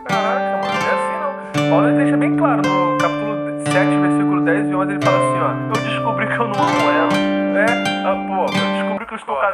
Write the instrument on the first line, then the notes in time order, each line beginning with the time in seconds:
guzheng
Already playing: A4
0.09 G3 G4
0.63 A5 C6
0.69 F5 G5
0.74 C5 D5
0.81 A4
1.54 D3 D5
2.64 C5
2.99 D5
3.66 D3
3.71 D5
5.02 C3 C5
5.75 D5
6.54 C4
6.58 D4
6.62 F4
6.67 G4 A4
6.72 C5 D5
6.79 F5
7.10 G3 G5
7.67 F5
7.85 G5
8.48 D6
8.52 G3 A5 C6
8.57 G5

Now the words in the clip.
Caraca, mano, não é assim não. Paulo ele deixa bem claro no capítulo 7, versículo 10 e 11, ele fala assim, ó. Eu descobri que eu não amo ela. É, ah, pô, Eu descobri que eu estou Correto.